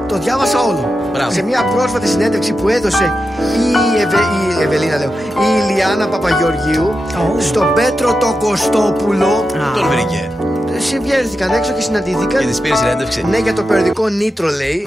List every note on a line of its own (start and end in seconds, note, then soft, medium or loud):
0.00 1.62 B1 soft
0.00 0.78 F#3 soft
0.00 0.79 B3 soft
0.00 0.79 D4 soft
0.00 0.79 F#4 soft
0.00 0.39 A4 soft
0.00 0.39 E5 soft
0.00 0.43 A5 medium
0.42 0.79 G#4 soft
0.42 0.79 D5 soft
0.42 0.81 G#5 medium
0.83 1.56 F#3 soft
0.83 1.56 B3 soft
0.83 1.56 D4 soft
0.83 1.56 F#4 soft
1.58 2.00 G2 soft
1.58 2.90 B4 medium
1.58 2.90 F#5 medium
1.58 2.93 B5 medium
2.02 3.32 A3 soft
2.02 3.32 B3 soft
2.02 3.32 D4 soft
2.02 3.32 E4 soft
2.93 3.71 G5 medium
2.93 3.71 D6 medium
2.93 3.75 G6 medium
3.37 4.12 A3 soft
3.37 4.12 B3 soft
3.37 4.12 D4 soft
3.37 4.12 E4 soft
3.75 4.12 F#5 medium
3.75 4.12 C#6 medium
3.75 4.14 F#6 medium
4.14 4.54 F2 soft
4.14 5.33 F5 medium
4.14 5.33 C6 medium
4.14 5.37 F6 medium
4.55 5.81 A3 soft
4.55 5.82 C4 soft
4.55 5.82 D#4 soft
4.55 5.82 G4 soft
5.36 6.28 C5 medium
5.36 6.28 G5 medium
5.36 6.31 C6 medium
5.85 6.71 A3 soft
5.85 6.72 C4 soft
5.85 6.72 D#4 soft
5.85 6.72 G4 soft
6.31 7.58 F#5 medium
6.31 7.58 C#6 medium
6.31 7.62 F#6 medium
6.77 7.17 D2 soft
7.18 8.59 A3 soft
7.18 8.59 C#4 soft
7.18 8.59 D4 soft
7.18 8.60 F#4 soft
7.61 8.06 D5 medium
7.61 8.06 A5 medium
7.61 8.09 D6 medium
8.08 8.59 B4 soft
8.08 8.58 F#5 soft
8.08 8.62 B5 medium
8.60 9.78 A3 soft
8.60 9.78 C#4 soft
8.60 9.79 D4 soft
8.60 9.20 F#4 soft
8.60 9.18 A4 soft
8.60 9.18 E5 soft
8.60 9.21 A5 soft
9.21 9.78 F#4 soft
9.21 9.78 C#5 soft
9.21 9.81 F#5 medium
9.82 10.37 E2 soft
9.82 11.46 B4 soft
9.82 11.46 F#5 soft
9.82 11.50 B5 medium
10.38 12.08 A3 soft
10.38 12.08 B3 soft
10.38 12.08 D4 soft
10.38 12.09 F#4 soft
11.49 12.67 A4 soft
11.49 12.68 D5 soft
11.49 12.68 F#5 soft
11.49 12.12 A5 medium
12.13 13.20 A3 soft
12.13 13.20 B3 soft
12.13 13.20 D4 soft
12.13 13.20 F#4 soft
12.13 12.70 A5 soft
12.13 13.21 B5 soft
12.19 13.22 D6 soft
12.19 13.24 F#6 soft
12.71 13.93 E5 medium
12.71 13.93 A5 medium
12.71 13.93 C#6 medium
12.71 13.93 E6 medium
13.24 13.68 A2 medium
13.69 13.93 A3 soft
13.69 13.93 B3 soft
13.69 13.93 E4 soft
13.69 13.93 F#4 soft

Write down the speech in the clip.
Το διάβασα όλο. Μπράβο. Σε μια πρόσφατη συνέντευξη που έδωσε η, Ευε, η Ευελίνα, λέω, η Ηλιάνα Παπαγεωργίου στον Πέτρο τον Κωστόπουλο. Πού τον βρήκε; Συμβιέρθηκαν έξω και συναντήθηκαν. Και τη πήρε συνέντευξη. Ναι, για το περιοδικό Νίτρο λέει.